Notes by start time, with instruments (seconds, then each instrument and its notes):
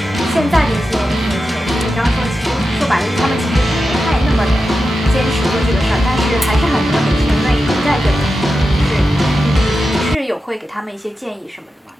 0.00 picked electric bass G2, transistor combo organ A4 C5 E5
0.15 picked electric bass E2, distorted electric guitar A2 E3 A3, ride, tambourine
0.19 transistor combo organ A4 C5 D5, snare
0.34 ride, tambourine
0.53 picked electric bass A1, distorted electric guitar A2 E3 A3, kick, ride, tambourine
0.58 transistor combo organ A4 C5 D5
0.71 ride, tambourine
0.90 picked electric bass C2, transistor combo organ A4 C5 E5, snare, ride, tambourine
1.10 picked electric bass C2, distorted electric guitar A2 E3 A3, ride, tambourine
1.30 picked electric bass E2, transistor combo organ A4 C5 E5, ride, tambourine
1.47 transistor combo organ A4 C5 D5, ride, tambourine
1.66 picked electric bass C2, distorted electric guitar A2 E3 A3, transistor combo organ A4 C5 E5, snare, ride, tambourine
1.85 picked electric bass A1, ride, tambourine
2.04 picked electric bass A1, distorted electric guitar A2 E3 A3, transistor combo organ A4 C5 G5, kick, ride, tambourine
2.23 ride, tambourine
2.41 picked electric bass C2, transistor combo organ A4, ride, tambourine
2.45 transistor combo organ C5 E5, snare
2.59 distorted electric guitar A2 E3 A3, ride, tambourine
2.79 picked electric bass E2, transistor combo organ A4 C5 E5, ride, tambourine
2.95 transistor combo organ A4 C5 E5, tambourine
3.00 picked electric bass G2, ride
3.12 transistor combo organ A4 C5 E5, tambourine
3.16 picked electric bass E2, distorted electric guitar A2 E3 A3, snare, ride
3.36 snare, tambourine
3.52 picked electric bass A1, distorted electric guitar A2 E3 A3, transistor combo organ A4 C5 E5, kick, crash
3.71 picked electric bass C2, distorted electric guitar A2 E3 A3
3.91 picked electric bass E2, distorted electric guitar A2 E3 A3, transistor combo organ A4 C5 E5, snare, open hi-hat
4.10 distorted electric guitar A2 E3 A3, kick
4.22 kick
4.27 picked electric bass C2, distorted electric guitar A2 E3 A3, transistor combo organ A4 C5 D5, kick
4.32 open hi-hat
4.47 picked electric bass A1, distorted electric guitar A2 E3 A3, kick
4.66 picked electric bass C2, distorted electric guitar A2 E3 A3, transistor combo organ A4 C5 E5, snare, open hi-hat
4.85 picked electric bass E2, distorted electric guitar A2 E3 A3
5.03 picked electric bass A1, distorted electric guitar A2 E3 A3, transistor combo organ A4 C5 G5, kick, open hi-hat
5.23 picked electric bass C2, distorted electric guitar A2 E3 A3
5.40 picked electric bass E2, distorted electric guitar A2 E3 A3, transistor combo organ A4 C5 E5, open hi-hat
5.45 snare
5.61 distorted electric guitar A2 E3 A3, kick
5.72 kick
5.77 picked electric bass C2, distorted electric guitar A2, transistor combo organ A4 C5 E5, kick, open hi-hat
5.81 distorted electric guitar E3 A3
5.99 picked electric bass A1, distorted electric guitar A2 E3 A3, kick
6.12 transistor combo organ A4 C5 E5
6.17 picked electric bass C2, distorted electric guitar A2 E3 A3, snare, open hi-hat
6.34 picked electric bass C2, distorted electric guitar A2 E3 A3
6.53 picked electric bass D2, distorted electric guitar D3 A3 D4, transistor combo organ F#4 A4 D5, kick, open hi-hat
6.73 picked electric bass F#2, distorted electric guitar D3 A3 D4
6.90 picked electric bass A2, distorted electric guitar D3 A3 D4, transistor combo organ F#4 A4 D5, snare, open hi-hat
7.11 distorted electric guitar D3 A3 D4, kick
7.20 kick
7.28 picked electric bass F#2, distorted electric guitar D3 A3 D4, transistor combo organ F#4 A4 D5, kick, open hi-hat
7.47 picked electric bass D2, distorted electric guitar D3 A3 D4, kick
7.66 picked electric bass F#2, distorted electric guitar D3 A3 D4, transistor combo organ F#4 A4 B4, snare, open hi-hat
7.86 picked electric bass A1, distorted electric guitar D3 A3 D4
8.04 picked electric bass G1, distorted electric guitar G2 D3 G3, transistor combo organ G4 B4 D5, kick, open hi-hat
8.23 picked electric bass B1, distorted electric guitar G2 D3 G3
8.41 picked electric bass D2, distorted electric guitar G2 D3 G3, transistor combo organ G4 B4 D5, snare, open hi-hat
8.60 distorted electric guitar G2 D3 G3, kick
8.71 kick
8.79 picked electric bass B1, distorted electric guitar G2 D3 G3, transistor combo organ G4, kick, open hi-hat
8.84 transistor combo organ B4 E5
8.98 picked electric bass G1, distorted electric guitar G2 D3 G3, kick
9.16 picked electric bass B1, distorted electric guitar G2 D3 G3, transistor combo organ G4 B4 D5, open hi-hat
9.20 snare
9.35 picked electric bass D2, distorted electric guitar G2 D3 G3
9.54 picked electric bass A1, distorted electric guitar A2 E3 A3, transistor combo organ A4 C5 E5, kick, tambourine, crash
9.73 picked electric bass C2, distorted electric guitar A2 E3 A3, tambourine
9.93 picked electric bass E2, distorted electric guitar A2 E3 A3, transistor combo organ A4 C5 E5, snare, open hi-hat, tambourine
10.11 tambourine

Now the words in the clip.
现在的一些年轻人，就是你刚刚说，其实说白了就是他们其实不太那么的坚持做这个事儿，但是还是很多年轻人愿意留在这边。嗯就是你你你是有会给他们一些建议什么的吗？